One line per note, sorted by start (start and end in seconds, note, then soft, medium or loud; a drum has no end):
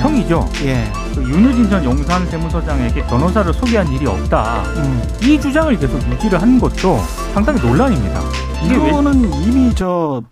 0.00 1.32 F1 medium
0.00 0.72 F3 loud
0.00 0.72 C4 medium
0.00 0.73 G4 medium
0.00 0.73 A4 medium
0.00 0.74 E5 loud
0.00 0.10 A5 medium
0.08 0.34 A3 loud
0.08 0.34 E4 medium
0.08 0.34 F4 medium
0.08 0.34 G4 medium
0.08 0.34 E5 loud
0.08 closed hi-hat medium
0.16 closed hi-hat medium
0.36 0.64 A3 medium
0.36 0.64 E4 medium
0.36 0.64 F4 medium
0.36 0.64 G4 medium
0.36 0.64 C5 medium
0.36 kick loud
0.36 closed hi-hat soft
0.41 closed hi-hat medium
0.47 closed hi-hat soft
0.51 closed hi-hat medium
0.55 clap loud
0.55 closed hi-hat medium
0.66 1.02 A3 medium
0.66 1.02 E4 medium
0.66 1.02 F4 medium
0.66 1.02 G4 medium
0.66 1.02 C5 loud
0.66 1.03 C5 medium
0.74 0.92 F3 medium
0.74 0.92 C4 medium
0.74 0.92 G4 medium
0.74 0.93 A4 medium
0.74 0.93 E5 loud
0.74 0.93 C6 loud
0.74 kick medium
0.74 closed hi-hat medium
0.86 closed hi-hat medium
0.93 1.05 F3 medium
0.93 1.06 C4 medium
0.93 1.06 G4 medium
0.93 1.06 A4 medium
0.93 1.06 E5 loud
0.93 1.08 D6 medium
0.93 closed hi-hat medium
1.05 1.31 A3 medium
1.05 1.31 E4 medium
1.05 1.31 F4 medium
1.05 1.31 G4 medium
1.05 1.31 D5 loud
1.14 kick loud
1.14 closed hi-hat medium
1.24 1.31 F6 loud
1.31 2.87 C2 medium
1.31 2.27 C3 loud
1.31 1.61 A#3 medium
1.31 2.28 C4 medium
1.31 1.61 D4 medium
1.31 2.29 D4 medium
1.31 1.61 E4 medium
1.31 1.61 G4 medium
1.31 2.29 A#4 medium
1.31 1.61 C5 medium
1.31 2.30 E5 loud
1.31 closed hi-hat medium
1.44 cross-stick medium
1.53 1.66 E6 medium
1.53 closed hi-hat medium
1.63 1.90 A#3 loud
1.63 1.90 D4 medium
1.63 1.90 E4 medium
1.63 1.90 G4 medium
1.63 1.90 E5 loud
1.63 closed hi-hat medium
1.72 closed hi-hat medium
1.92 2.19 A#3 medium
1.92 2.19 E4 medium
1.92 2.19 G4 medium
1.92 2.19 C5 medium
1.92 2.05 D6 medium
1.92 kick loud
1.92 closed hi-hat soft
1.97 closed hi-hat medium
2.03 closed hi-hat soft
2.07 closed hi-hat medium
2.11 2.25 C6 medium
2.11 clap loud
2.11 closed hi-hat medium
2.22 2.58 A#3 medium
2.22 2.58 D4 medium
2.22 2.58 E4 medium
2.22 2.58 G4 medium
2.22 2.58 C5 loud
2.29 2.86 C3 medium
2.29 2.86 C4 medium
2.29 2.87 D4 medium
2.29 2.87 A#4 medium
2.29 2.86 A5 medium
2.29 kick medium
2.29 closed hi-hat medium
2.33 2.88 E5 loud
2.41 closed hi-hat medium
2.50 kick loud
2.50 closed hi-hat medium
2.61 2.87 A#3 medium
2.61 2.87 D4 medium
2.61 2.87 E4 medium
2.61 2.87 G4 medium
2.61 2.87 E5 loud
2.70 kick medium
2.70 open hi-hat medium
2.87 4.43 D2 medium
2.87 3.83 D3 medium
2.87 3.84 A3 medium
2.87 3.17 A3 medium
2.87 3.84 C4 medium
2.87 3.17 D4 medium
2.87 3.17 F4 medium
2.87 3.85 F4 medium
2.87 3.17 C5 medium
2.87 kick loud
2.87 closed hi-hat medium
2.91 3.85 E5 loud
3.00 cross-stick medium
3.08 3.22 A5 medium
3.08 closed hi-hat medium
3.19 3.45 A3 loud
3.19 3.45 D4 medium
3.19 3.45 E4 medium
3.19 3.45 F4 medium
3.19 3.45 E5 loud
3.19 closed hi-hat medium
3.28 closed hi-hat medium
3.47 3.75 D4 medium
3.47 3.75 C5 medium
3.47 kick loud
3.47 closed hi-hat soft
3.53 closed hi-hat medium
3.59 closed hi-hat soft
3.63 closed hi-hat medium
3.67 clap loud
3.67 closed hi-hat medium
3.78 4.14 A3 medium
3.78 4.14 D4 medium
3.78 4.14 E4 medium
3.78 4.14 F4 medium
3.78 4.14 C5 loud
3.85 4.03 D3 medium
3.85 4.04 A3 medium
3.85 4.04 C4 medium
3.85 4.04 F4 medium
3.85 4.04 E5 loud
3.85 4.04 C6 medium
3.85 kick medium
3.85 closed hi-hat medium
3.97 closed hi-hat medium
4.05 4.17 D3 medium
4.05 4.17 A3 medium
4.05 4.18 C4 medium
4.05 4.18 F4 medium
4.05 4.18 E5 loud
4.05 4.20 D6 medium
4.05 closed hi-hat medium
4.17 4.43 A3 medium
4.17 4.43 D4 medium
4.17 4.43 E4 medium
4.17 4.43 F4 medium
4.17 4.43 D5 loud
4.26 kick loud
4.26 closed hi-hat medium
4.36 4.43 F6 medium
4.43 5.80 A#1 medium
4.43 5.39 A#2 medium
4.43 5.40 F3 medium
4.43 4.73 A#3 medium
4.43 5.40 C4 medium
4.43 4.73 D4 medium
4.43 5.40 D4 medium
4.43 4.73 E4 medium
4.43 4.73 A4 medium
4.43 5.41 A4 medium
4.43 4.73 C5 medium
4.43 4.63 F6 medium
4.43 closed hi-hat medium
4.47 5.41 E5 loud
4.56 cross-stick medium
4.64 4.71 F6 medium
4.64 closed hi-hat medium
4.75 5.01 A#3 loud
4.75 5.01 D4 loud
4.75 5.01 E4 medium
4.75 5.01 A4 medium
4.75 5.01 E5 loud
4.75 4.81 F6 medium
4.75 closed hi-hat medium
4.84 closed hi-hat medium
5.03 5.31 A#3 medium
5.03 5.31 D4 medium
5.03 5.31 E4 medium
5.03 5.31 A4 medium
5.03 5.31 C5 medium
5.03 kick loud
5.03 closed hi-hat soft
5.09 closed hi-hat medium
5.14 closed hi-hat soft
5.19 closed hi-hat medium
5.23 clap loud
5.23 closed hi-hat medium
5.34 5.70 A#3 medium
5.34 5.70 D4 medium
5.34 5.70 E4 medium
5.34 5.70 A4 medium
5.34 5.70 C5 loud
5.41 5.59 A#2 medium
5.41 5.60 F3 medium
5.41 5.60 C4 medium
5.41 5.60 D4 medium
5.41 5.60 A4 medium
5.41 5.60 E5 loud
5.41 5.51 F6 loud
5.41 kick medium
5.41 closed hi-hat medium
5.53 5.86 F6 medium
5.53 closed hi-hat medium
5.61 5.73 A#2 medium
5.61 5.73 F3 medium
5.61 5.73 C4 medium
5.61 5.74 D4 medium
5.61 5.74 A4 medium
5.61 5.74 E5 loud
5.61 kick loud
5.61 closed hi-hat medium
5.73 5.99 A3 medium
5.73 5.99 E4 medium
5.73 5.99 F4 medium
5.73 5.99 G4 medium
5.73 5.99 D5 loud
5.81 7.55 F1 medium
5.81 kick medium
5.81 closed hi-hat medium
5.99 6.95 F3 loud
5.99 6.29 A3 medium
5.99 6.96 C4 medium
5.99 6.29 E4 medium
5.99 6.29 F4 medium
5.99 6.96 G4 medium
5.99 6.97 A4 medium
5.99 6.29 C5 medium
5.99 kick loud
5.99 closed hi-hat medium
6.03 6.97 E5 loud
6.12 cross-stick medium
6.20 6.34 A5 medium
6.20 closed hi-hat medium
6.31 6.57 A3 loud
6.31 6.57 E4 medium
6.31 6.57 F4 medium
6.31 6.57 G4 medium
6.31 6.57 E5 loud
6.31 closed hi-hat medium
6.40 closed hi-hat medium
6.59 6.87 A3 medium
6.59 6.87 E4 medium
6.59 6.87 F4 medium
6.59 6.87 G4 medium
6.59 6.87 C5 medium
6.59 kick loud
6.59 closed hi-hat medium
6.65 closed hi-hat medium
6.70 closed hi-hat soft
6.74 closed hi-hat medium
6.79 clap loud
6.79 closed hi-hat medium
6.89 7.26 A3 medium
6.89 7.26 E4 medium
6.89 7.26 F4 medium
6.89 7.26 G4 medium
6.89 7.26 C5 loud
6.97 7.15 F3 medium
6.97 7.15 C4 medium
6.97 7.16 G4 medium
6.97 7.16 A4 medium
6.97 7.16 E5 loud
6.97 7.16 C6 loud
6.97 kick medium
6.97 closed hi-hat medium
7.09 closed hi-hat medium
7.17 7.29 F3 medium
7.17 7.29 C4 medium
7.17 7.29 G4 medium
7.17 7.30 A4 medium
7.17 7.30 E5 loud
7.17 7.31 D6 medium
7.17 closed hi-hat medium
7.28 7.55 A3 loud
7.28 7.55 E4 medium
7.28 7.55 F4 medium
7.28 7.55 G4 medium
7.28 7.55 D5 loud
7.37 kick loud
7.37 closed hi-hat medium
7.48 7.55 F6 medium
7.55 9.11 C2 medium
7.55 8.51 C3 loud
7.55 7.84 A#3 medium
7.55 8.52 C4 medium
7.55 7.84 D4 medium
7.55 8.52 D4 medium
7.55 7.84 E4 medium
7.55 7.84 G4 medium
7.55 8.53 A#4 medium
7.55 7.84 C5 medium
7.55 8.53 E5 loud
7.55 closed hi-hat medium
7.68 cross-stick medium
7.76 7.90 E6 medium
7.76 closed hi-hat medium
7.87 8.13 A#3 loud
7.87 8.13 D4 medium
7.87 8.13 E4 medium
7.87 8.13 G4 medium
7.87 8.13 E5 loud
7.87 closed hi-hat medium
7.96 closed hi-hat medium
8.15 8.43 A#3 medium
8.15 8.43 D4 medium
8.15 8.43 E4 medium
8.15 8.43 G4 medium
8.15 8.43 C5 medium
8.15 8.29 D6 medium
8.15 closed hi-hat medium
8.21 closed hi-hat medium
8.26 closed hi-hat medium
8.30 closed hi-hat medium
8.35 8.48 C6 loud
8.35 clap loud
8.35 closed hi-hat medium
8.45 8.82 A#3 medium
8.45 8.82 D4 medium
8.45 8.82 E4 medium
8.45 8.82 G4 medium
8.45 8.82 C5 loud
8.52 9.10 C3 loud
8.52 9.10 C4 medium
8.52 9.11 D4 medium
8.52 9.11 A#4 medium
8.52 9.12 E5 loud
8.52 9.09 A5 loud
8.52 closed hi-hat medium
8.65 closed hi-hat medium
8.74 closed hi-hat medium
8.84 9.10 A#3 medium
8.84 9.10 D4 medium
8.84 9.10 E4 medium
8.84 9.11 G4 medium
8.84 9.10 D5 loud
8.84 9.11 D5 loud
8.93 open hi-hat medium
9.13 9.81 D2 medium
9.13 9.40 A3 medium
9.13 9.40 D4 medium
9.13 9.40 E4 medium
9.13 9.40 F4 medium
9.13 9.40 C5 medium
9.13 kick loud
9.13 closed hi-hat medium
9.13 crash loud
9.24 cross-stick medium
9.32 9.46 A5 medium
9.32 closed hi-hat medium
9.43 9.69 A3 loud
9.43 9.69 D4 medium
9.43 9.69 E4 medium
9.43 9.69 F4 medium
9.43 9.69 E5 loud
9.43 closed hi-hat medium
9.52 closed hi-hat medium
9.71 9.81 C5 medium
9.71 kick loud
9.71 closed hi-hat medium
9.77 closed hi-hat medium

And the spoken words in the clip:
형이죠. 예. 그 윤우진 전 용산 세무서장에게 변호사를 소개한 일이 없다. 음. 이 주장을 계속 유지를 한 것도 상당히 논란입니다. 이거는 이미 저